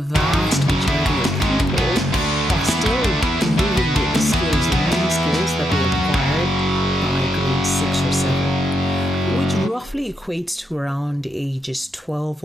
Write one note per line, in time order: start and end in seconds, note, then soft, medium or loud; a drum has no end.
0.15 0.32 F#1 medium
0.15 0.32 F#2 medium
0.15 0.33 C#3 loud
0.15 0.33 F#3 loud
0.15 kick loud
0.15 ride loud
0.33 0.50 G#1 medium
0.33 0.50 G#2 medium
0.33 0.51 D#3 medium
0.33 0.51 G#3 medium
0.33 kick loud
0.33 ride medium
0.51 0.69 F#1 medium
0.51 0.66 F#2 medium
0.51 0.66 C#3 medium
0.51 snare loud
0.51 ride loud
0.68 0.86 F#1 medium
0.68 0.87 F#2 medium
0.68 0.87 C#3 medium
0.68 0.87 F#3 loud
0.68 kick loud
0.68 ride medium
0.87 1.04 E2 medium
0.87 1.05 E3 loud
0.87 1.05 B3 loud
0.87 1.06 E4 loud
0.87 kick loud
0.87 ride loud
1.05 1.23 F#1 medium
1.05 1.22 F#2 medium
1.05 1.22 C#3 medium
1.05 1.24 F#3 loud
1.05 kick loud
1.05 ride medium
1.23 1.40 F#1 medium
1.23 1.38 F#2 medium
1.23 1.38 C#3 medium
1.23 snare loud
1.23 ride loud
1.40 1.59 G#1 medium
1.40 1.59 G#2 medium
1.40 1.59 D#3 medium
1.40 1.59 G#3 medium
1.40 kick loud
1.40 ride medium
1.59 1.77 F#1 medium
1.59 1.74 F#2 medium
1.59 1.74 C#3 medium
1.59 kick loud
1.59 ride loud
1.77 1.94 B1 medium
1.77 1.95 B2 medium
1.77 1.96 F#3 loud
1.77 1.96 B3 loud
1.77 kick loud
1.77 ride medium
1.95 2.12 F#1 medium
1.95 2.10 F#2 medium
1.95 2.11 C#3 medium
1.95 snare loud
1.95 ride loud
2.13 2.48 D2 medium
2.13 2.49 D3 medium
2.13 2.49 A3 medium
2.13 2.50 D4 medium
2.13 kick loud
2.13 crash loud
2.49 2.67 F#1 medium
2.49 2.67 F#2 medium
2.49 2.67 C#3 medium
2.49 2.67 F#3 medium
2.49 kick loud
2.49 ride medium
2.67 2.85 E2 loud
2.67 2.84 E3 medium
2.67 2.85 B3 medium
2.67 2.85 E4 medium
2.67 snare loud
2.67 ride loud
2.85 3.03 B1 medium
2.85 3.02 B2 medium
2.85 3.03 F#3 medium
2.85 3.03 B3 loud
2.85 kick loud
2.85 ride medium
3.02 3.21 D2 medium
3.02 3.21 D3 loud
3.02 3.21 A3 loud
3.02 3.22 D4 loud
3.02 kick loud
3.02 ride medium
3.21 3.39 E2 loud
3.21 3.39 E3 medium
3.21 3.39 B3 loud
3.21 3.40 E4 medium
3.21 kick loud
3.21 ride medium
3.40 3.58 D2 medium
3.40 3.55 D3 medium
3.40 3.55 A3 medium
3.40 snare loud
3.40 ride medium
3.57 3.76 D2 medium
3.57 3.76 D3 medium
3.57 3.75 A3 medium
3.57 3.76 D4 loud
3.57 kick loud
3.57 ride medium
3.75 3.95 B2 medium
3.75 3.94 B3 medium
3.75 3.95 F#4 medium
3.75 3.95 B4 loud
3.75 kick loud
3.75 ride loud
3.95 4.13 D2 medium
3.95 4.13 D3 medium
3.95 4.13 A3 loud
3.95 4.14 D4 loud
3.95 kick loud
3.95 ride medium
4.14 4.33 D2 medium
4.14 4.29 D3 medium
4.14 4.30 A3 medium
4.14 snare loud
4.14 ride loud
4.32 4.51 E2 medium
4.32 4.51 E3 medium
4.32 4.52 B3 medium
4.32 4.52 E4 medium
4.32 kick loud
4.32 ride medium
4.52 4.71 E2 medium
4.52 4.71 E3 loud
4.52 4.71 B3 loud
4.52 4.72 E4 loud
4.52 kick loud
4.52 ride loud
4.71 4.90 B1 medium
4.71 4.91 B2 medium
4.71 4.91 F#3 medium
4.71 4.91 B3 medium
4.71 kick loud
4.71 ride medium
4.91 5.68 E2 medium
4.91 5.70 E3 medium
4.91 5.71 B3 medium
4.91 5.72 E4 loud
4.91 snare loud
4.91 ride loud
5.11 ride medium
5.33 snare medium
5.70 6.11 F#2 loud
5.70 6.13 F#3 medium
5.70 6.13 C#4 medium
5.70 6.14 F#4 loud
5.70 mid tom loud
5.92 floor tom medium
6.12 9.59 F#1 medium
6.12 9.62 F#2 medium
6.12 9.65 C#3 loud
6.12 kick loud
6.16 9.66 F#3 loud